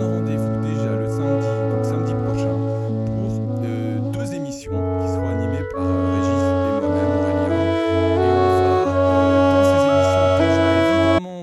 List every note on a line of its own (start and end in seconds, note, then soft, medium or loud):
0.00 4.25 A2 soft
0.00 0.98 A3 soft
0.00 4.29 C#4 soft
0.00 3.47 A4 soft
1.11 1.73 C#4 soft
1.71 2.31 B3 soft
2.30 2.90 C#4 soft
2.89 3.46 A3 soft
3.46 4.07 B3 soft
4.06 4.63 C#4 soft
4.62 5.61 F#2 soft
4.62 5.20 A4 soft
5.19 6.26 A4 soft
5.19 5.73 B4 soft
5.73 6.68 F#2 soft
5.73 6.77 C#4 medium
5.73 6.78 C#5 soft
6.27 7.30 A4 soft
6.80 7.71 F#2 soft
6.80 7.48 D4 medium
6.80 7.85 B4 soft
7.32 8.32 A4 soft
7.49 8.19 E4 medium
7.84 8.74 F#2 soft
7.84 8.37 A4 soft
8.17 8.85 F#4 medium
8.34 8.85 A4 soft
8.34 9.90 C#5 medium
8.85 9.76 F#2 medium
8.85 10.41 C#4 medium
8.85 9.36 C#5 soft
9.37 10.37 C#5 soft
9.88 10.79 F#2 medium
9.88 10.39 E5 medium
10.39 11.19 E4 medium
10.39 10.93 B4 medium
10.39 11.19 C#5 soft
10.91 11.19 F#2 medium
10.91 11.19 C#5 medium